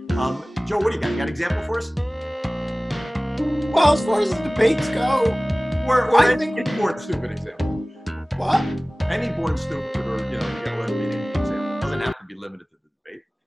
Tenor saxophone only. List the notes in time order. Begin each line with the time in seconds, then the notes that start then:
1.50 D#4
1.97 C4
2.91 A#3
3.38 C4
3.85 C4
4.32 D#4
9.00 D#4
9.47 C4
10.41 A#3
10.88 C4
11.35 D4
11.82 F4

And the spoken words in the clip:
Um, Joe, what do you got? You got an example for us? Well, as far as the debates go, Or, or I any, think- any born stupid example? what? Any born stupid, or you know, you got to learn to be an idiot example. Doesn't have to be limited to the debate.